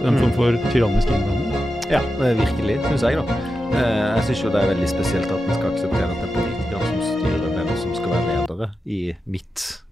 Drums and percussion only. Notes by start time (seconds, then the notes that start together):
0.19 taiko
0.63 taiko
1.30 taiko
2.40 taiko
3.07 taiko
3.73 taiko
4.17 taiko
4.83 taiko
5.92 taiko
6.59 taiko
7.25 taiko
7.69 taiko
8.35 taiko